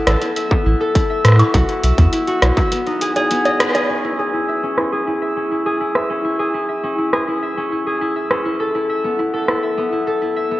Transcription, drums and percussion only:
0, 0, Header, 1, 2, 480
1, 0, Start_track
1, 0, Key_signature, 4, "minor"
1, 0, Tempo, 588235
1, 1257, Time_signature, 4, 2, 24, 8
1, 8649, End_track
2, 0, Start_track
2, 0, Title_t, "Drums"
2, 58, Note_on_c, 9, 37, 103
2, 58, Note_on_c, 9, 42, 75
2, 58, Note_on_c, 9, 60, 60
2, 140, Note_off_c, 9, 37, 0
2, 140, Note_off_c, 9, 42, 0
2, 140, Note_off_c, 9, 60, 0
2, 177, Note_on_c, 9, 42, 48
2, 259, Note_off_c, 9, 42, 0
2, 298, Note_on_c, 9, 42, 71
2, 379, Note_off_c, 9, 42, 0
2, 418, Note_on_c, 9, 36, 110
2, 499, Note_off_c, 9, 36, 0
2, 778, Note_on_c, 9, 36, 106
2, 778, Note_on_c, 9, 42, 75
2, 859, Note_off_c, 9, 36, 0
2, 859, Note_off_c, 9, 42, 0
2, 1018, Note_on_c, 9, 37, 102
2, 1018, Note_on_c, 9, 42, 76
2, 1048, Note_off_c, 9, 37, 0
2, 1048, Note_on_c, 9, 37, 86
2, 1078, Note_off_c, 9, 37, 0
2, 1078, Note_on_c, 9, 37, 68
2, 1100, Note_off_c, 9, 42, 0
2, 1109, Note_off_c, 9, 37, 0
2, 1109, Note_on_c, 9, 37, 55
2, 1138, Note_on_c, 9, 42, 52
2, 1138, Note_on_c, 9, 60, 81
2, 1190, Note_off_c, 9, 37, 0
2, 1220, Note_off_c, 9, 42, 0
2, 1220, Note_off_c, 9, 60, 0
2, 1258, Note_on_c, 9, 36, 111
2, 1259, Note_on_c, 9, 42, 75
2, 1340, Note_off_c, 9, 36, 0
2, 1340, Note_off_c, 9, 42, 0
2, 1379, Note_on_c, 9, 42, 36
2, 1460, Note_off_c, 9, 42, 0
2, 1498, Note_on_c, 9, 42, 81
2, 1580, Note_off_c, 9, 42, 0
2, 1618, Note_on_c, 9, 36, 96
2, 1618, Note_on_c, 9, 42, 53
2, 1700, Note_off_c, 9, 36, 0
2, 1700, Note_off_c, 9, 42, 0
2, 1738, Note_on_c, 9, 42, 75
2, 1819, Note_off_c, 9, 42, 0
2, 1858, Note_on_c, 9, 42, 37
2, 1939, Note_off_c, 9, 42, 0
2, 1978, Note_on_c, 9, 37, 110
2, 1978, Note_on_c, 9, 42, 77
2, 1978, Note_on_c, 9, 60, 58
2, 2060, Note_off_c, 9, 37, 0
2, 2060, Note_off_c, 9, 42, 0
2, 2060, Note_off_c, 9, 60, 0
2, 2098, Note_on_c, 9, 36, 107
2, 2098, Note_on_c, 9, 42, 52
2, 2180, Note_off_c, 9, 36, 0
2, 2180, Note_off_c, 9, 42, 0
2, 2218, Note_on_c, 9, 42, 78
2, 2300, Note_off_c, 9, 42, 0
2, 2338, Note_on_c, 9, 42, 36
2, 2420, Note_off_c, 9, 42, 0
2, 2458, Note_on_c, 9, 42, 80
2, 2539, Note_off_c, 9, 42, 0
2, 2578, Note_on_c, 9, 42, 52
2, 2578, Note_on_c, 9, 60, 53
2, 2660, Note_off_c, 9, 42, 0
2, 2660, Note_off_c, 9, 60, 0
2, 2698, Note_on_c, 9, 42, 78
2, 2779, Note_off_c, 9, 42, 0
2, 2818, Note_on_c, 9, 42, 36
2, 2818, Note_on_c, 9, 60, 82
2, 2899, Note_off_c, 9, 42, 0
2, 2899, Note_off_c, 9, 60, 0
2, 2938, Note_on_c, 9, 37, 118
2, 2938, Note_on_c, 9, 42, 75
2, 2938, Note_on_c, 9, 60, 38
2, 3020, Note_off_c, 9, 37, 0
2, 3020, Note_off_c, 9, 42, 0
2, 3020, Note_off_c, 9, 60, 0
2, 3058, Note_on_c, 9, 42, 51
2, 3058, Note_on_c, 9, 60, 85
2, 3139, Note_off_c, 9, 42, 0
2, 3139, Note_off_c, 9, 60, 0
2, 3898, Note_on_c, 9, 37, 109
2, 3979, Note_off_c, 9, 37, 0
2, 4857, Note_on_c, 9, 37, 113
2, 4939, Note_off_c, 9, 37, 0
2, 5818, Note_on_c, 9, 37, 115
2, 5899, Note_off_c, 9, 37, 0
2, 6778, Note_on_c, 9, 37, 118
2, 6859, Note_off_c, 9, 37, 0
2, 7738, Note_on_c, 9, 37, 109
2, 7819, Note_off_c, 9, 37, 0
2, 8649, End_track
0, 0, End_of_file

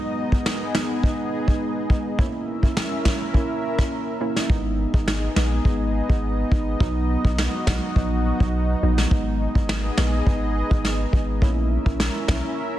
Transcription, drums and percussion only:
0, 0, Header, 1, 2, 480
1, 0, Start_track
1, 0, Key_signature, 5, "minor"
1, 0, Tempo, 576923
1, 1820, Time_signature, 4, 2, 24, 8
1, 10636, End_track
2, 0, Start_track
2, 0, Title_t, "Drums"
2, 267, Note_on_c, 9, 36, 91
2, 351, Note_off_c, 9, 36, 0
2, 382, Note_on_c, 9, 38, 115
2, 465, Note_off_c, 9, 38, 0
2, 621, Note_on_c, 9, 38, 117
2, 704, Note_off_c, 9, 38, 0
2, 861, Note_on_c, 9, 36, 90
2, 944, Note_off_c, 9, 36, 0
2, 1230, Note_on_c, 9, 36, 87
2, 1313, Note_off_c, 9, 36, 0
2, 1580, Note_on_c, 9, 36, 90
2, 1663, Note_off_c, 9, 36, 0
2, 1820, Note_on_c, 9, 36, 118
2, 1903, Note_off_c, 9, 36, 0
2, 2188, Note_on_c, 9, 36, 91
2, 2271, Note_off_c, 9, 36, 0
2, 2302, Note_on_c, 9, 38, 117
2, 2385, Note_off_c, 9, 38, 0
2, 2540, Note_on_c, 9, 38, 114
2, 2543, Note_on_c, 9, 36, 91
2, 2623, Note_off_c, 9, 38, 0
2, 2626, Note_off_c, 9, 36, 0
2, 2781, Note_on_c, 9, 36, 85
2, 2865, Note_off_c, 9, 36, 0
2, 3150, Note_on_c, 9, 37, 91
2, 3151, Note_on_c, 9, 36, 88
2, 3233, Note_off_c, 9, 37, 0
2, 3234, Note_off_c, 9, 36, 0
2, 3630, Note_on_c, 9, 38, 62
2, 3714, Note_off_c, 9, 38, 0
2, 3741, Note_on_c, 9, 36, 119
2, 3824, Note_off_c, 9, 36, 0
2, 4109, Note_on_c, 9, 36, 94
2, 4192, Note_off_c, 9, 36, 0
2, 4223, Note_on_c, 9, 38, 115
2, 4306, Note_off_c, 9, 38, 0
2, 4462, Note_on_c, 9, 38, 118
2, 4545, Note_off_c, 9, 38, 0
2, 4702, Note_on_c, 9, 36, 83
2, 4785, Note_off_c, 9, 36, 0
2, 5071, Note_on_c, 9, 36, 92
2, 5155, Note_off_c, 9, 36, 0
2, 5421, Note_on_c, 9, 36, 92
2, 5504, Note_off_c, 9, 36, 0
2, 5661, Note_on_c, 9, 36, 122
2, 5744, Note_off_c, 9, 36, 0
2, 6029, Note_on_c, 9, 36, 88
2, 6112, Note_off_c, 9, 36, 0
2, 6143, Note_on_c, 9, 38, 113
2, 6226, Note_off_c, 9, 38, 0
2, 6381, Note_on_c, 9, 38, 118
2, 6384, Note_on_c, 9, 36, 91
2, 6465, Note_off_c, 9, 38, 0
2, 6467, Note_off_c, 9, 36, 0
2, 6622, Note_on_c, 9, 36, 87
2, 6706, Note_off_c, 9, 36, 0
2, 6992, Note_on_c, 9, 36, 91
2, 7075, Note_off_c, 9, 36, 0
2, 7471, Note_on_c, 9, 38, 64
2, 7554, Note_off_c, 9, 38, 0
2, 7582, Note_on_c, 9, 36, 121
2, 7665, Note_off_c, 9, 36, 0
2, 7949, Note_on_c, 9, 36, 90
2, 8032, Note_off_c, 9, 36, 0
2, 8062, Note_on_c, 9, 38, 115
2, 8146, Note_off_c, 9, 38, 0
2, 8299, Note_on_c, 9, 38, 120
2, 8383, Note_off_c, 9, 38, 0
2, 8541, Note_on_c, 9, 36, 89
2, 8625, Note_off_c, 9, 36, 0
2, 8911, Note_on_c, 9, 36, 91
2, 8994, Note_off_c, 9, 36, 0
2, 9024, Note_on_c, 9, 38, 65
2, 9107, Note_off_c, 9, 38, 0
2, 9261, Note_on_c, 9, 36, 90
2, 9344, Note_off_c, 9, 36, 0
2, 9500, Note_on_c, 9, 36, 120
2, 9584, Note_off_c, 9, 36, 0
2, 9868, Note_on_c, 9, 36, 93
2, 9951, Note_off_c, 9, 36, 0
2, 9982, Note_on_c, 9, 38, 115
2, 10065, Note_off_c, 9, 38, 0
2, 10220, Note_on_c, 9, 38, 120
2, 10222, Note_on_c, 9, 36, 93
2, 10303, Note_off_c, 9, 38, 0
2, 10305, Note_off_c, 9, 36, 0
2, 10636, End_track
0, 0, End_of_file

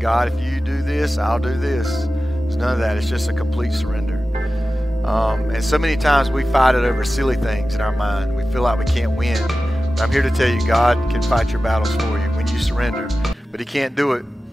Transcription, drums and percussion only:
0, 0, Header, 1, 2, 480
1, 0, Start_track
1, 0, Tempo, 625000
1, 1053, Time_signature, 4, 2, 24, 8
1, 10237, End_track
2, 0, Start_track
2, 0, Title_t, "Drums"
2, 6813, Note_on_c, 9, 36, 106
2, 6813, Note_on_c, 9, 69, 44
2, 6890, Note_off_c, 9, 36, 0
2, 6890, Note_off_c, 9, 69, 0
2, 7179, Note_on_c, 9, 69, 55
2, 7256, Note_off_c, 9, 69, 0
2, 7292, Note_on_c, 9, 37, 82
2, 7292, Note_on_c, 9, 69, 44
2, 7369, Note_off_c, 9, 37, 0
2, 7369, Note_off_c, 9, 69, 0
2, 7659, Note_on_c, 9, 69, 52
2, 7736, Note_off_c, 9, 69, 0
2, 7773, Note_on_c, 9, 36, 106
2, 7773, Note_on_c, 9, 69, 42
2, 7849, Note_off_c, 9, 69, 0
2, 7850, Note_off_c, 9, 36, 0
2, 8140, Note_on_c, 9, 69, 53
2, 8216, Note_off_c, 9, 69, 0
2, 8253, Note_on_c, 9, 37, 79
2, 8253, Note_on_c, 9, 69, 43
2, 8330, Note_off_c, 9, 37, 0
2, 8330, Note_off_c, 9, 69, 0
2, 8619, Note_on_c, 9, 69, 53
2, 8696, Note_off_c, 9, 69, 0
2, 8732, Note_on_c, 9, 36, 110
2, 8733, Note_on_c, 9, 69, 42
2, 8809, Note_off_c, 9, 36, 0
2, 8810, Note_off_c, 9, 69, 0
2, 9100, Note_on_c, 9, 69, 56
2, 9176, Note_off_c, 9, 69, 0
2, 9213, Note_on_c, 9, 37, 80
2, 9213, Note_on_c, 9, 69, 46
2, 9290, Note_off_c, 9, 37, 0
2, 9290, Note_off_c, 9, 69, 0
2, 9578, Note_on_c, 9, 69, 52
2, 9655, Note_off_c, 9, 69, 0
2, 9692, Note_on_c, 9, 36, 104
2, 9693, Note_on_c, 9, 69, 44
2, 9769, Note_off_c, 9, 36, 0
2, 9770, Note_off_c, 9, 69, 0
2, 10059, Note_on_c, 9, 69, 52
2, 10136, Note_off_c, 9, 69, 0
2, 10174, Note_on_c, 9, 37, 82
2, 10174, Note_on_c, 9, 69, 43
2, 10237, Note_off_c, 9, 37, 0
2, 10237, Note_off_c, 9, 69, 0
2, 10237, End_track
0, 0, End_of_file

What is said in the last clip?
God, if you do this, I'll do this. There's none of that. It's just a complete surrender. Um, and so many times we fight it over silly things in our mind. We feel like we can't win. But I'm here to tell you, God can fight your battles for you when you surrender. But He can't do it